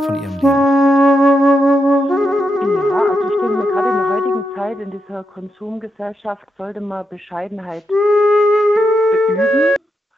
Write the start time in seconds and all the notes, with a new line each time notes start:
Already playing: D#4
0.42 C#4
2.09 F#4
2.17 G#4
2.25 F#4
2.32 G#4
2.40 F#4
2.49 G#4
2.57 F#4
2.66 G#4
2.76 F#4
2.82 G#4
2.90 F#4
3.00 G#4
3.09 F#4
3.16 G#4
3.22 F#4
3.29 G#4
3.38 F#4
3.48 G#4
3.54 F#4
3.62 G#4
3.70 F#4
7.90 G#4
8.77 A4
9.37 C#5